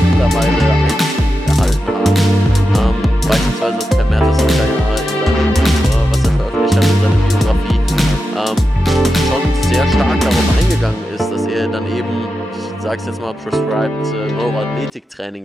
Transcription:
0.00 0.28 F2 medium
0.00 1.56 F3 medium
0.00 1.57 C4 loud
0.00 1.56 D4 medium
0.00 1.57 D4 medium
0.00 1.56 G4 medium
0.00 1.57 G4 medium
0.00 1.56 A4 medium
0.00 1.57 A4 loud
0.13 kick medium
0.31 0.57 A1 medium
0.31 closed hi-hat medium
0.42 closed hi-hat medium
0.60 0.87 D2 medium
0.60 snare soft
0.89 snare medium
0.89 closed hi-hat medium
1.00 snare loud
1.00 closed hi-hat medium
1.18 kick loud
1.47 1.57 D2 loud
1.47 closed hi-hat soft
1.50 closed hi-hat soft
1.53 closed hi-hat soft
1.56 closed hi-hat soft
1.58 1.74 G1 loud
1.58 3.89 G3 medium
1.58 3.89 A#3 medium
1.58 3.89 F4 medium
1.58 kick loud
1.58 closed hi-hat soft
1.63 closed hi-hat soft
1.68 closed hi-hat medium
1.72 closed hi-hat medium
1.88 3.90 A#3 loud
1.88 3.90 D4 medium
1.88 3.90 F4 medium
1.88 3.90 A4 loud
2.06 2.44 G2 loud
2.06 snare medium
2.06 closed hi-hat medium
2.17 snare loud
2.17 closed hi-hat medium
2.46 2.73 G2 loud
2.46 kick medium
2.55 closed hi-hat medium
2.75 2.90 C2 medium
2.75 kick loud
2.75 closed hi-hat medium
3.04 kick loud
3.22 3.49 G1 medium
3.22 closed hi-hat medium
3.33 snare loud
3.33 closed hi-hat medium
3.62 3.88 F5 medium
3.81 closed hi-hat medium
3.91 6.22 D3 medium
3.91 6.22 C4 medium
3.91 6.22 G4 medium
3.91 4.06 C5 medium
3.91 kick loud
3.91 closed hi-hat soft
4.10 4.65 D2 loud
4.21 6.23 C4 loud
4.21 6.23 E4 medium
4.21 6.23 G4 medium
4.21 6.23 A4 loud
4.39 4.79 C5 medium
4.39 snare medium
4.39 closed hi-hat medium
4.50 snare loud
4.50 closed hi-hat soft
4.79 kick medium
4.97 closed hi-hat medium
5.08 closed hi-hat soft
5.26 5.53 D2 loud
5.26 snare soft
5.56 5.82 D2 medium
5.56 snare medium
5.56 closed hi-hat medium
5.67 snare loud
5.67 closed hi-hat soft
5.73 closed hi-hat soft
5.76 closed hi-hat soft
5.84 6.23 C2 loud
5.84 kick loud
5.84 closed hi-hat soft
5.92 closed hi-hat soft
6.14 closed hi-hat medium
6.24 6.40 G1 loud
6.24 8.55 G3 medium
6.24 8.55 A#3 medium
6.24 8.55 F4 medium
6.24 kick loud
6.24 closed hi-hat medium
6.54 8.56 A#3 loud
6.54 8.56 D4 medium
6.54 8.56 F4 medium
6.54 8.56 A4 loud
6.72 7.10 G2 loud
6.72 snare medium
6.72 closed hi-hat medium
6.83 snare loud
6.83 closed hi-hat medium
7.12 7.39 G2 loud
7.12 kick medium
7.30 closed hi-hat medium
7.41 7.56 C2 medium
7.41 kick loud
7.41 closed hi-hat medium
7.70 kick loud
7.88 8.15 G1 medium
7.88 closed hi-hat medium
7.99 snare loud
7.99 closed hi-hat medium
8.47 closed hi-hat medium
8.57 10.88 F3 medium
8.57 10.88 D4 medium
8.57 10.88 G4 medium
8.57 10.88 A4 medium
8.57 kick loud
8.57 closed hi-hat medium
8.76 9.31 F1 loud
8.87 10.89 C4 loud
8.87 10.89 D4 medium
8.87 10.89 G4 loud
8.87 10.89 A4 loud
8.87 snare medium
9.05 snare medium
9.05 closed hi-hat medium
9.16 snare loud
9.16 closed hi-hat medium
9.45 kick medium
9.63 9.89 F1 medium
9.63 closed hi-hat medium
9.74 closed hi-hat medium
9.92 10.02 C2 loud
9.92 snare soft
10.03 10.60 D2 loud
10.21 snare medium
10.21 closed hi-hat medium
10.32 snare loud
10.32 closed hi-hat medium
10.50 kick loud
10.61 10.89 A1 loud
10.61 closed hi-hat medium
10.71 closed hi-hat medium
10.90 13.21 G2 medium
10.90 13.21 F3 medium
10.90 13.21 A#3 medium
11.20 13.22 G2 medium
11.20 13.22 A#3 medium
11.20 13.22 D4 medium
11.20 13.22 F4 medium
11.20 13.22 A4 loud
11.96 closed hi-hat medium
12.54 closed hi-hat soft
12.62 closed hi-hat soft
12.65 closed hi-hat medium
13.13 closed hi-hat medium
13.23 14.90 D2 medium
13.23 14.90 C3 medium
13.23 14.90 G3 medium
13.23 closed hi-hat soft
13.53 14.90 D3 medium
13.53 14.90 C4 medium
13.53 14.90 E4 medium
13.53 14.90 G4 medium
13.53 14.90 A4 loud
13.71 closed hi-hat medium
13.82 closed hi-hat medium
14.29 closed hi-hat medium
14.40 closed hi-hat medium

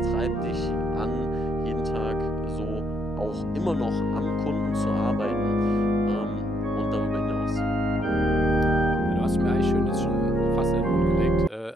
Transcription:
0.00 0.31 C#1 medium
0.00 0.30 C#2 medium
0.00 0.30 F3 medium
0.00 0.30 A#3 medium
0.00 0.30 F4 medium
0.00 0.33 A#4 loud
0.36 3.25 D#1 soft
0.36 3.25 D#2 medium
0.36 3.25 A#3 soft
0.36 3.25 D#4 soft
0.36 2.27 G4 medium
3.27 5.15 G#1 medium
3.27 5.15 G#2 medium
3.27 5.15 G#3 soft
3.27 5.15 C4 soft
3.27 5.15 D#4 soft
3.77 4.17 A#4 medium
4.26 4.66 C5 medium
4.72 5.13 C#5 medium
5.21 6.13 G#1 medium
5.21 6.13 G#2 medium
5.21 6.13 G#3 soft
5.21 6.13 B3 medium
5.21 6.13 F4 medium
5.21 6.13 D5 medium
6.17 7.99 G#1 medium
6.17 7.99 G#2 medium
6.17 7.99 G#3 soft
6.17 7.99 C4 soft
6.17 7.99 D#4 soft
6.64 7.03 C#5 medium
7.11 7.50 D#5 medium
7.57 7.96 F5 loud
8.02 8.93 D#1 medium
8.02 8.93 D#2 medium
8.02 8.92 G3 medium
8.02 8.93 A#3 medium
8.02 8.92 D#4 medium
8.02 8.92 G5 loud
8.95 9.85 F1 medium
8.95 9.85 F2 medium
8.95 9.85 F3 medium
8.95 9.85 G#3 medium
8.95 9.85 C4 soft
9.41 9.81 G4 medium
9.88 10.81 C#1 medium
9.88 10.81 C#2 medium
9.88 10.81 F3 medium
9.88 10.81 A#3 medium
9.88 10.81 C#4 medium
9.88 10.28 G#4 medium
10.36 10.77 A#4 loud
10.83 11.47 D#1 medium
10.83 11.47 D#2 medium
10.83 11.47 F3 medium
10.83 11.47 G3 medium
10.83 11.47 C#4 medium
10.83 11.47 C5 loud

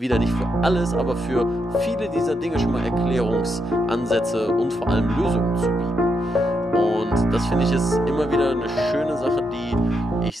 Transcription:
0.11 2.51 A#1 soft
0.53 1.18 F3 soft
0.94 1.58 A#4 soft
1.35 1.99 F4 soft
1.75 2.39 C#5 soft
2.16 2.79 F4 soft
2.55 4.83 A#1 soft
2.92 3.56 F3 soft
3.33 3.96 A#4 soft
3.72 4.34 F4 soft
4.11 4.72 C#5 soft
4.49 4.87 F4 soft
4.86 7.08 A#1 soft
5.25 5.83 F3 soft
5.63 6.21 A#4 soft
5.98 6.58 F4 soft
6.35 6.96 C#5 soft
6.73 7.12 F4 soft
7.11 9.68 A#1 soft
7.51 8.17 F3 soft
7.91 8.60 A4 soft
8.32 9.07 F4 soft
8.77 9.55 D#5 soft
9.26 9.72 F4 soft
9.72 10.30 A#1 soft
10.12 10.30 F3 soft

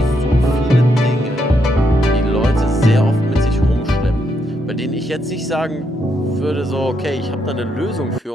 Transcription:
0.00 0.29 B1 loud
0.00 0.29 C#3 medium
0.00 0.28 D3 loud
0.00 0.29 A3 medium
0.00 4.11 A3 medium
0.00 0.29 B3 medium
0.00 1.72 B3 medium
0.00 0.32 F#4 loud
0.00 0.40 A4 loud
0.00 0.40 B4 medium
0.00 0.40 D5 loud
0.32 0.68 B1 loud
0.43 1.29 D3 medium
0.43 1.29 A3 medium
0.43 1.29 B3 medium
0.43 1.29 C#4 medium
0.43 0.51 G#4 medium
0.51 1.27 A4 loud
0.70 1.20 B2 loud
0.70 0.80 A4 medium
0.70 0.80 B4 medium
0.70 0.80 D5 medium
0.96 1.06 A4 loud
0.96 1.07 B4 medium
0.96 1.07 D5 loud
1.38 1.46 A4 medium
1.38 1.50 A4 medium
1.38 1.46 B4 medium
1.38 1.49 C#5 medium
1.38 1.46 D5 medium
1.50 1.75 B1 loud
1.50 1.63 B4 medium
1.50 1.64 D5 medium
1.64 1.72 A4 medium
1.64 1.72 B4 medium
1.64 1.90 B4 medium
1.64 1.73 D5 medium
1.76 1.90 A1 loud
1.76 2.41 E3 loud
1.76 4.13 G3 medium
1.76 2.41 A3 medium
1.76 2.41 B3 medium
1.76 2.41 D4 medium
1.76 2.42 G4 loud
1.91 2.04 B1 medium
2.03 2.41 A1 loud
2.03 2.40 G4 loud
2.03 2.41 B4 medium
2.03 2.41 D5 loud
2.44 2.80 A1 loud
2.44 2.80 G4 medium
2.44 2.80 B4 medium
2.44 2.80 D5 medium
2.55 3.41 E3 medium
2.55 3.41 A3 medium
2.55 3.42 B3 medium
2.55 3.42 D4 medium
2.55 3.42 A4 loud
2.82 3.32 A2 medium
2.82 3.07 G4 medium
2.82 3.07 B4 medium
2.82 3.07 D5 medium
3.35 3.61 A1 loud
3.35 3.45 G4 medium
3.35 3.46 B4 medium
3.35 3.46 D5 medium
3.62 3.76 B1 loud
3.88 4.02 G1 medium
3.88 3.98 G4 medium
3.88 3.99 B4 medium
3.88 3.99 D5 medium
4.03 4.15 A1 loud
4.14 5.99 D2 medium
4.14 5.99 B2 medium
4.14 5.97 E3 medium
4.14 8.18 F#3 medium
4.14 5.97 A3 medium
4.14 5.98 B3 medium
4.14 5.98 D4 medium
4.14 5.99 E4 medium
4.14 5.98 F#4 medium
6.00 8.09 G2 medium
6.00 8.12 G2 medium
6.00 8.09 D3 medium
6.00 8.09 A3 medium
6.00 8.18 A3 medium
6.00 8.12 B3 medium
6.00 8.10 B3 medium
6.00 8.12 C#4 medium
6.00 8.10 C#4 medium
6.00 8.11 F#4 medium
8.12 8.18 B2 medium
8.12 8.18 C#3 medium
8.12 8.18 D3 medium
8.12 8.18 A3 medium
8.12 8.18 B3 medium
8.12 8.18 C#4 medium

